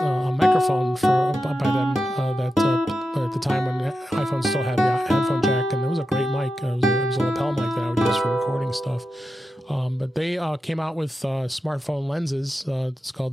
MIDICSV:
0, 0, Header, 1, 2, 480
1, 0, Start_track
1, 0, Tempo, 616016
1, 1520, Time_signature, 9, 3, 24, 8
1, 2966, Tempo, 644468
1, 3926, Tempo, 686499
1, 4886, Tempo, 749064
1, 5846, Tempo, 789474
1, 8993, End_track
2, 0, Start_track
2, 0, Title_t, "Nylon-string guitar"
2, 0, Program_c, 0, 24
2, 0, Note_on_c, 0, 66, 77
2, 257, Note_off_c, 0, 66, 0
2, 325, Note_on_c, 0, 66, 74
2, 735, Note_off_c, 0, 66, 0
2, 805, Note_on_c, 0, 66, 71
2, 1009, Note_off_c, 0, 66, 0
2, 1043, Note_on_c, 0, 61, 68
2, 1248, Note_off_c, 0, 61, 0
2, 1282, Note_on_c, 0, 61, 75
2, 1487, Note_off_c, 0, 61, 0
2, 1524, Note_on_c, 0, 67, 81
2, 1933, Note_off_c, 0, 67, 0
2, 2000, Note_on_c, 0, 64, 75
2, 2205, Note_off_c, 0, 64, 0
2, 2239, Note_on_c, 0, 64, 64
2, 2653, Note_off_c, 0, 64, 0
2, 2724, Note_on_c, 0, 66, 74
2, 3136, Note_off_c, 0, 66, 0
2, 3201, Note_on_c, 0, 64, 66
2, 3405, Note_off_c, 0, 64, 0
2, 3443, Note_on_c, 0, 67, 68
2, 3648, Note_off_c, 0, 67, 0
2, 3688, Note_on_c, 0, 66, 82
2, 3895, Note_off_c, 0, 66, 0
2, 3930, Note_on_c, 0, 64, 66
2, 4129, Note_off_c, 0, 64, 0
2, 4163, Note_on_c, 0, 67, 75
2, 4573, Note_off_c, 0, 67, 0
2, 4639, Note_on_c, 0, 67, 71
2, 5052, Note_off_c, 0, 67, 0
2, 5118, Note_on_c, 0, 67, 72
2, 5321, Note_off_c, 0, 67, 0
2, 5353, Note_on_c, 0, 64, 66
2, 5561, Note_off_c, 0, 64, 0
2, 5595, Note_on_c, 0, 64, 68
2, 5810, Note_off_c, 0, 64, 0
2, 5848, Note_on_c, 0, 64, 64
2, 5873, Note_on_c, 0, 67, 60
2, 5898, Note_on_c, 0, 71, 58
2, 5920, Note_off_c, 0, 64, 0
2, 5922, Note_on_c, 0, 76, 59
2, 8123, Note_off_c, 0, 67, 0
2, 8149, Note_off_c, 0, 71, 0
2, 8173, Note_off_c, 0, 76, 0
2, 8993, End_track
0, 0, End_of_file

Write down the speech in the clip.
uh, a microphone for uh, by them uh, that uh, at the time when iPhone still had the headphone jack, and it was a great mic. It was a it was a lapel mic that I would use for recording stuff. Um, but they uh, came out with smartphone lenses. it's called